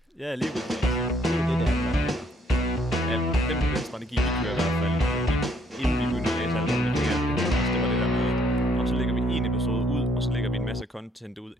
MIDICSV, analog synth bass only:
0, 0, Header, 1, 2, 480
1, 0, Start_track
1, 0, Tempo, 418994
1, 946, Time_signature, 4, 2, 24, 8
1, 12391, End_track
2, 0, Start_track
2, 0, Title_t, "Analog synth bass"
2, 0, Program_c, 0, 38
2, 949, Note_on_c, 0, 35, 95
2, 1235, Note_off_c, 0, 35, 0
2, 1258, Note_on_c, 0, 35, 82
2, 1415, Note_off_c, 0, 35, 0
2, 1424, Note_on_c, 0, 40, 100
2, 1870, Note_off_c, 0, 40, 0
2, 1904, Note_on_c, 0, 35, 98
2, 2192, Note_off_c, 0, 35, 0
2, 2219, Note_on_c, 0, 38, 98
2, 2374, Note_off_c, 0, 38, 0
2, 2865, Note_on_c, 0, 35, 91
2, 3150, Note_off_c, 0, 35, 0
2, 3175, Note_on_c, 0, 35, 86
2, 3330, Note_off_c, 0, 35, 0
2, 3347, Note_on_c, 0, 40, 91
2, 3789, Note_off_c, 0, 40, 0
2, 3822, Note_on_c, 0, 35, 100
2, 4107, Note_off_c, 0, 35, 0
2, 4128, Note_on_c, 0, 38, 100
2, 4285, Note_off_c, 0, 38, 0
2, 4779, Note_on_c, 0, 35, 100
2, 5064, Note_off_c, 0, 35, 0
2, 5091, Note_on_c, 0, 35, 84
2, 5245, Note_off_c, 0, 35, 0
2, 5263, Note_on_c, 0, 40, 94
2, 5704, Note_off_c, 0, 40, 0
2, 5734, Note_on_c, 0, 35, 102
2, 6021, Note_off_c, 0, 35, 0
2, 6043, Note_on_c, 0, 38, 91
2, 6200, Note_off_c, 0, 38, 0
2, 6697, Note_on_c, 0, 35, 98
2, 6982, Note_off_c, 0, 35, 0
2, 7001, Note_on_c, 0, 35, 76
2, 7159, Note_off_c, 0, 35, 0
2, 7170, Note_on_c, 0, 40, 101
2, 7617, Note_off_c, 0, 40, 0
2, 7654, Note_on_c, 0, 35, 100
2, 7941, Note_off_c, 0, 35, 0
2, 7972, Note_on_c, 0, 38, 100
2, 8125, Note_off_c, 0, 38, 0
2, 8139, Note_on_c, 0, 38, 94
2, 8424, Note_off_c, 0, 38, 0
2, 8450, Note_on_c, 0, 41, 90
2, 8604, Note_off_c, 0, 41, 0
2, 8609, Note_on_c, 0, 35, 89
2, 12391, Note_off_c, 0, 35, 0
2, 12391, End_track
0, 0, End_of_file